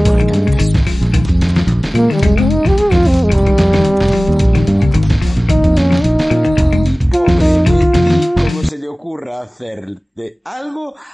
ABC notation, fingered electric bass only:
X:1
M:4/4
L:1/16
Q:"Swing 16ths" 1/4=110
K:Fm
V:1 name="Fingered electric bass" clef=bass
B,,,2 G,, z A,,,2 z B,,,2 F,,3 B,,, z B,, z | F,,,3 F,,, z F,,3 F,,, z F,,2 z F,,, z E,, | B,,,2 G,, z A,,,2 z B,,,2 F,,3 B,,, z B,, z | F,,,3 F,,, z F,,3 F,,, z F,,2 z F,,, z E,, |]